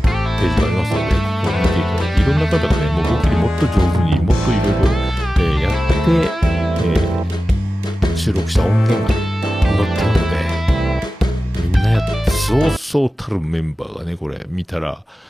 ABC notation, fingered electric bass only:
X:1
M:4/4
L:1/8
Q:"Swing" 1/4=113
K:Am
V:1 name="Fingered electric bass" clef=bass
A,,,2 A,,2 G,,2 F,,2 | E,,2 D,,2 E,,2 F,,2 | A,,,2 B,,,2 C,,2 D,, z | E,,2 F,,2 G,,2 E,,2 |
A,,2 G,,2 F,,2 E,,2 | C,, z B,,,2 A,,,2 G,,,2 |]